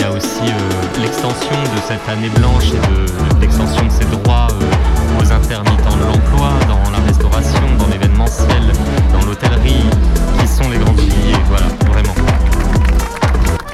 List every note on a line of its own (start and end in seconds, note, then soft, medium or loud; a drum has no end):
0.00 0.20 E3 medium
0.00 0.20 A3 medium
0.00 0.21 C#4 medium
0.00 0.21 A4 medium
0.00 0.24 C#5 loud
0.00 riser medium
0.00 shaker soft
0.12 closed hi-hat soft
0.12 shaker soft
0.23 0.39 E3 medium
0.23 0.39 A3 medium
0.23 0.39 C#4 medium
0.23 0.39 A4 loud
0.23 0.46 E5 loud
0.23 snare medium
0.23 open hi-hat loud
0.23 shaker medium
0.35 0.45 A3 medium
0.35 0.45 C#4 medium
0.35 0.45 E4 medium
0.35 0.45 C#5 medium
0.35 0.45 F#5 medium
0.35 closed hi-hat soft
0.35 shaker soft
0.46 0.79 E3 medium
0.46 0.79 A3 medium
0.46 0.80 A3 medium
0.46 0.80 C#4 medium
0.46 0.80 E4 medium
0.46 0.80 A4 loud
0.46 0.80 C#5 medium
0.46 0.80 E5 medium
0.46 0.91 F#5 loud
0.46 snare medium
0.46 closed hi-hat medium
0.46 shaker soft
0.59 snare medium
0.59 closed hi-hat soft
0.59 shaker soft
0.71 snare medium
0.71 open hi-hat loud
0.71 shaker medium
0.82 0.92 E3 medium
0.82 0.92 A3 medium
0.82 0.92 C#4 medium
0.82 0.92 E4 medium
0.82 0.93 A4 loud
0.82 0.92 C#5 medium
0.82 0.92 E5 loud
0.82 snare medium
0.82 closed hi-hat soft
0.82 shaker soft
0.94 1.27 E3 loud
0.94 1.27 A3 medium
0.94 1.27 C#4 medium
0.94 1.27 E4 medium
0.94 1.27 A4 loud
0.94 1.27 C#5 medium
0.94 1.27 E5 medium
0.94 1.43 F#5 medium
0.94 snare loud
0.94 closed hi-hat medium
0.94 shaker soft
1.06 snare medium
1.06 closed hi-hat soft
1.06 shaker soft
1.18 snare loud
1.18 open hi-hat loud
1.18 shaker medium
1.29 1.39 E3 medium
1.29 1.39 A3 medium
1.29 1.40 A3 medium
1.29 1.40 C#4 medium
1.29 1.40 E4 medium
1.29 1.40 A4 loud
1.29 1.40 C#5 medium
1.29 1.40 E5 loud
1.29 snare medium
1.29 closed hi-hat soft
1.29 shaker soft
1.41 1.63 E3 loud
1.41 1.63 A3 medium
1.41 1.63 C#4 medium
1.41 1.63 E4 medium
1.41 1.64 A4 loud
1.41 1.63 C#5 medium
1.41 1.89 E5 loud
1.41 1.63 E5 medium
1.41 snare loud
1.41 closed hi-hat medium
1.41 shaker soft
1.53 snare medium
1.53 closed hi-hat soft
1.53 shaker soft
1.64 1.87 E3 loud
1.64 1.87 A3 medium
1.64 1.87 C#4 medium
1.64 1.87 E4 medium
1.64 1.87 A4 loud
1.64 1.87 C#5 medium
1.64 1.87 E5 medium
1.64 snare loud
1.64 open hi-hat loud
1.64 shaker medium
1.77 snare medium
1.77 closed hi-hat soft
1.77 shaker soft
1.89 2.11 A3 medium
1.89 2.11 C#4 medium
1.89 2.11 E4 medium
1.89 2.11 C#5 medium
1.89 2.11 E5 medium
2.12 2.34 A3 medium
2.12 2.34 C#4 medium
2.12 2.34 E4 medium
2.12 2.34 C#5 medium
2.12 2.34 E5 medium
2.36 2.69 D2 loud
2.36 2.69 A3 medium
2.36 2.69 D5 medium
2.36 kick loud
2.36 closed hi-hat loud
2.36 crash loud
2.36 sub drop medium
2.36 shaker soft
2.48 closed hi-hat soft
2.48 shaker soft
2.60 cross-stick medium
2.60 open hi-hat loud
2.60 shaker medium
2.71 2.82 D2 loud
2.71 2.85 A3 medium
2.71 2.85 E4 medium
2.71 2.85 F#4 medium
2.71 2.85 D5 medium
2.71 2.85 E5 loud
2.71 closed hi-hat soft
2.71 shaker soft
2.83 kick loud
2.83 clap loud
2.83 closed hi-hat loud
2.83 shaker soft
2.95 closed hi-hat soft
2.95 shaker soft
3.07 open hi-hat loud
3.07 shaker medium
3.19 3.52 D2 loud
3.19 3.32 A3 medium
3.19 3.32 E4 medium
3.19 3.32 F#4 medium
3.19 3.32 D5 medium
3.19 3.32 F#5 medium
3.19 closed hi-hat soft
3.19 shaker soft
3.31 kick loud
3.31 closed hi-hat loud
3.31 shaker soft
3.42 cross-stick medium
3.42 closed hi-hat soft
3.42 shaker soft
3.54 3.64 D2 loud
3.54 3.64 A3 medium
3.54 3.64 E4 medium
3.54 3.64 F#4 medium
3.54 3.64 D5 medium
3.54 3.64 F#5 medium
3.54 open hi-hat loud
3.54 shaker medium
3.66 3.99 D2 loud
3.66 3.99 A3 medium
3.66 3.99 E4 medium
3.66 3.99 F#4 medium
3.66 3.99 D5 medium
3.66 3.99 E5 medium
3.66 closed hi-hat soft
3.66 shaker soft
3.78 kick loud
3.78 clap loud
3.78 closed hi-hat loud
3.78 shaker soft
3.90 closed hi-hat soft
3.90 shaker soft
4.01 4.12 D2 medium
4.01 4.15 A3 loud
4.01 4.15 E4 medium
4.01 4.15 F#4 medium
4.01 4.15 D5 medium
4.01 4.15 E5 loud
4.01 open hi-hat loud
4.01 shaker medium
4.13 closed hi-hat soft
4.13 shaker soft
4.25 kick loud
4.25 closed hi-hat medium
4.25 shaker soft
4.37 closed hi-hat soft
4.37 shaker soft
4.49 cross-stick medium
4.49 open hi-hat loud
4.49 shaker medium
4.60 5.05 D2 loud
4.60 5.05 A3 medium
4.60 5.05 E4 medium
4.60 5.05 F#4 medium
4.60 5.05 D5 medium
4.60 5.05 F#5 medium
4.60 closed hi-hat soft
4.60 shaker soft
4.72 kick loud
4.72 clap loud
4.72 closed hi-hat loud
4.72 shaker soft
4.84 closed hi-hat soft
4.84 shaker soft
4.96 open hi-hat loud
4.96 shaker medium
5.08 5.29 D2 loud
5.08 5.29 A3 medium
5.08 5.29 E4 medium
5.08 5.29 F#4 medium
5.08 5.29 D5 medium
5.08 5.29 F#5 medium
5.08 closed hi-hat soft
5.08 shaker soft
5.20 kick loud
5.20 closed hi-hat loud
5.20 shaker soft
5.31 5.42 D2 loud
5.31 5.45 A3 medium
5.31 5.45 E4 medium
5.31 5.45 F#4 medium
5.31 5.45 D5 medium
5.31 5.45 E5 medium
5.31 closed hi-hat soft
5.31 shaker soft
5.43 open hi-hat loud
5.43 shaker medium
5.55 closed hi-hat soft
5.55 shaker soft
5.67 kick loud
5.67 clap loud
5.67 closed hi-hat medium
5.67 shaker soft
5.79 5.88 D2 loud
5.79 5.89 A3 medium
5.79 5.89 E4 medium
5.79 5.89 F#4 medium
5.79 5.89 D5 medium
5.79 5.89 F#5 loud
5.79 cross-stick medium
5.79 closed hi-hat soft
5.79 shaker soft
5.90 6.12 D2 loud
5.90 6.11 A3 medium
5.90 6.11 E4 medium
5.90 6.11 F#4 medium
5.90 6.11 D5 medium
5.90 6.11 E5 medium
5.90 open hi-hat loud
5.90 shaker medium
6.02 closed hi-hat soft
6.02 shaker soft
6.14 6.47 C#2 loud
6.14 6.47 A3 medium
6.14 6.47 C#4 medium
6.14 6.47 C#5 medium
6.14 kick loud
6.14 closed hi-hat medium
6.14 shaker soft
6.26 closed hi-hat soft
6.26 shaker soft
6.38 cross-stick medium
6.38 open hi-hat loud
6.38 shaker medium
6.49 6.60 C#2 medium
6.49 6.63 A3 loud
6.49 6.63 C#4 medium
6.49 6.63 E4 medium
6.49 6.63 C#5 medium
6.49 6.63 E5 loud
6.49 closed hi-hat soft
6.49 shaker soft
6.61 kick loud
6.61 clap loud
6.61 closed hi-hat medium
6.61 shaker soft
6.73 closed hi-hat soft
6.73 shaker soft
6.85 open hi-hat loud
6.85 shaker medium
6.97 7.30 C#2 loud
6.97 7.10 A3 medium
6.97 7.10 C#4 medium
6.97 7.10 E4 medium
6.97 7.10 C#5 medium
6.97 7.10 F#5 medium
6.97 closed hi-hat soft
6.97 shaker soft
7.08 kick loud
7.08 closed hi-hat medium
7.08 shaker soft
7.20 cross-stick medium
7.20 closed hi-hat soft
7.20 shaker soft
7.32 7.42 C#2 loud
7.32 7.42 A3 medium
7.32 7.42 C#4 medium
7.32 7.42 E4 medium
7.32 7.42 C#5 medium
7.32 7.42 F#5 medium
7.32 open hi-hat loud
7.32 shaker medium
7.44 7.77 C#2 loud
7.44 7.77 A3 medium
7.44 7.77 C#4 medium
7.44 7.77 E4 medium
7.44 7.77 C#5 medium
7.44 7.77 E5 medium
7.44 closed hi-hat soft
7.44 shaker soft
7.55 kick loud
7.55 clap loud
7.55 closed hi-hat loud
7.55 shaker soft
7.68 closed hi-hat soft
7.68 shaker soft
7.79 7.90 C#2 loud
7.79 7.92 A3 loud
7.79 7.92 C#4 medium
7.79 7.92 E4 medium
7.79 7.92 C#5 medium
7.79 7.93 E5 loud
7.79 open hi-hat loud
7.79 shaker medium
7.91 closed hi-hat soft
7.91 shaker soft
8.03 kick loud
8.03 closed hi-hat medium
8.03 shaker soft
8.15 closed hi-hat soft
8.15 shaker soft
8.27 cross-stick medium
8.27 open hi-hat loud
8.27 shaker medium
8.38 8.83 C#2 medium
8.38 8.83 A3 medium
8.38 8.83 C#4 medium
8.38 8.83 E4 medium
8.38 8.83 C#5 medium
8.38 8.83 F#5 medium
8.38 closed hi-hat soft
8.38 shaker soft
8.50 kick loud
8.50 clap loud
8.50 closed hi-hat medium
8.50 shaker soft
8.62 closed hi-hat soft
8.62 shaker soft
8.74 open hi-hat loud
8.74 shaker medium
8.86 9.07 C#2 loud
8.86 9.06 A3 medium
8.86 9.07 C#4 medium
8.86 9.07 E4 medium
8.86 9.06 C#5 medium
8.86 9.06 F#5 medium
8.86 closed hi-hat soft
8.86 shaker soft
8.97 kick loud
8.97 closed hi-hat medium
8.97 shaker soft
9.09 9.20 C#2 loud
9.09 9.22 A3 medium
9.09 9.22 C#4 medium
9.09 9.22 E4 medium
9.09 9.22 C#5 medium
9.09 9.22 E5 medium
9.09 closed hi-hat soft
9.09 shaker soft
9.21 open hi-hat loud
9.21 shaker medium
9.33 closed hi-hat soft
9.33 shaker soft
9.45 kick loud
9.45 clap loud
9.45 closed hi-hat medium
9.45 shaker soft
9.57 9.66 C#2 loud
9.57 9.67 A3 medium
9.57 9.67 C#4 medium
9.57 9.67 E4 medium
9.57 9.67 C#5 medium
9.57 9.67 F#5 medium
9.57 cross-stick medium
9.57 closed hi-hat soft
9.57 shaker soft
9.68 9.90 C#2 medium
9.68 9.89 A3 medium
9.68 9.89 C#4 medium
9.68 9.89 E4 medium
9.68 9.89 C#5 medium
9.68 9.89 E5 medium
9.68 open hi-hat loud
9.68 shaker medium
9.80 closed hi-hat soft
9.80 shaker soft
9.92 10.25 E1 loud
9.92 10.25 G3 medium
9.92 10.25 B3 medium
9.92 10.25 E4 medium
9.92 10.25 B4 medium
9.92 kick loud
9.92 closed hi-hat medium
9.92 shaker soft
10.04 closed hi-hat soft
10.04 shaker soft
10.16 cross-stick medium
10.16 open hi-hat loud
10.16 ride medium
10.16 shaker medium
10.27 10.38 E1 loud
10.27 10.41 G3 loud
10.27 10.41 B3 medium
10.27 10.41 E4 medium
10.27 10.41 B4 medium
10.27 10.41 E5 loud
10.27 closed hi-hat soft
10.27 shaker soft
10.39 kick loud
10.39 clap loud
10.39 closed hi-hat medium
10.39 shaker soft
10.51 closed hi-hat soft
10.51 shaker soft
10.63 open hi-hat loud
10.63 ride medium
10.63 shaker medium
10.75 11.08 E1 loud
10.75 10.88 G3 medium
10.75 10.88 B3 medium
10.75 10.88 E4 medium
10.75 10.88 B4 medium
10.75 10.88 F#5 loud
10.75 closed hi-hat soft
10.75 shaker soft
10.86 kick loud
10.86 closed hi-hat medium
10.86 shaker soft
10.98 cross-stick medium
10.98 closed hi-hat soft
10.98 shaker soft
11.10 11.20 E1 loud
11.10 11.20 G3 medium
11.10 11.20 B3 medium
11.10 11.20 E4 medium
11.10 11.20 B4 medium
11.10 11.20 F#5 medium
11.10 open hi-hat loud
11.10 ride medium
11.10 shaker medium
11.22 11.55 E1 loud
11.22 11.54 G3 medium
11.22 11.54 B3 medium
11.22 11.54 E4 medium
11.22 11.54 B4 medium
11.22 11.54 D5 medium
11.22 closed hi-hat soft
11.22 shaker soft
11.34 kick loud
11.34 clap loud
11.34 closed hi-hat loud
11.34 shaker soft
11.46 closed hi-hat soft
11.46 shaker soft
11.57 11.68 E1 medium
11.57 11.70 G3 loud
11.57 11.70 B3 medium
11.57 11.70 E4 medium
11.57 11.70 B4 medium
11.57 11.70 D5 loud
11.57 open hi-hat loud
11.57 ride medium
11.57 shaker medium
11.69 closed hi-hat soft
11.69 shaker soft
11.81 kick loud
11.81 closed hi-hat medium
11.81 shaker soft
11.93 closed hi-hat soft
11.93 shaker soft
12.05 cross-stick medium
12.05 open hi-hat loud
12.05 ride medium
12.05 shaker medium
12.16 12.61 E1 loud
12.16 12.61 G3 medium
12.16 12.61 B3 medium
12.16 12.61 E4 medium
12.16 12.61 B4 medium
12.16 12.61 F#5 medium
12.16 closed hi-hat soft
12.16 shaker soft
12.28 kick loud
12.28 clap loud
12.28 closed hi-hat medium
12.28 shaker soft
12.40 closed hi-hat soft
12.40 shaker soft
12.52 open hi-hat loud
12.52 ride medium
12.52 shaker medium
12.64 12.85 E1 loud
12.64 12.84 G3 medium
12.64 12.84 B3 medium
12.64 12.84 E4 medium
12.64 12.84 B4 medium
12.64 12.84 F#5 medium
12.64 closed hi-hat soft
12.64 shaker soft
12.75 kick loud
12.75 closed hi-hat medium
12.75 shaker soft
12.87 12.98 E1 loud
12.87 13.00 G3 medium
12.87 13.00 B3 medium
12.87 13.00 E4 medium
12.87 13.00 B4 medium
12.87 13.00 E5 medium
12.87 closed hi-hat soft
12.87 shaker soft
12.99 open hi-hat medium
12.99 ride medium
12.99 shaker medium
13.11 closed hi-hat soft
13.11 shaker soft
13.22 kick loud
13.22 clap loud
13.22 closed hi-hat loud
13.22 shaker soft
13.34 13.44 E1 loud
13.34 13.45 G3 medium
13.34 13.45 B3 medium
13.34 13.45 E4 medium
13.34 13.45 B4 medium
13.34 13.45 F#5 loud
13.34 cross-stick medium
13.34 closed hi-hat soft
13.34 shaker soft
13.46 13.56 E2 medium
13.46 13.56 G3 medium
13.46 13.56 B3 medium
13.46 13.56 E4 medium
13.46 13.56 B4 medium
13.46 13.56 E5 loud
13.46 open hi-hat loud
13.46 ride medium
13.46 shaker medium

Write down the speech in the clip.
y a aussi euh, l'extension de cette année blanche et de l'extension de ces droits euh, aux intermittents de l'emploi dans la restauration, dans l'événementiel, dans l'hôtellerie, qui sont les grands oubliés. Voilà, vraiment.